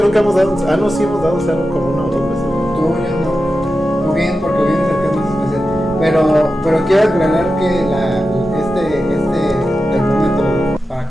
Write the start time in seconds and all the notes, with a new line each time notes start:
Already playing: C#2 F3 C#4 A#4
0.17 G#4
0.56 A#4
0.95 F3 C#4 G#4
1.32 A#4
1.71 C5
2.10 F3 A#3 C#4 C#5
2.48 C5
2.86 A#4
3.25 G#3 C5
3.63 C#5
4.02 D#5
4.40 C#2 F#3 C#4 C#5
5.16 G#4
5.53 F#3 A3 C#4 A4
5.94 F#4
6.29 G#4
6.66 F#3 C#4 A4
7.04 F3
7.41 F#3
7.78 A3
8.52 G#4
8.88 C#2 F3 G#3 C#4 A#4
9.27 G#4
9.63 A#4
10.00 F3 C#4 G#4
10.39 A#4